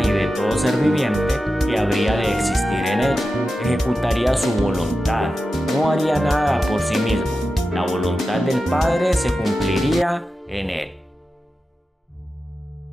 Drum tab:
HH |x-xxx-xxx-xxx-ox|x-xxx-xxxxxxx-ox|x-xxx-xxxxxxxxox|x-xxx-xxx-xx----|
SD |----o-------o---|----o-o-----o---|---oo-----o-o---|----o-o-----oooo|
BD |o-------o-o--o--|o-------o-oo-o--|o-------o-o--o--|o-------o-oo----|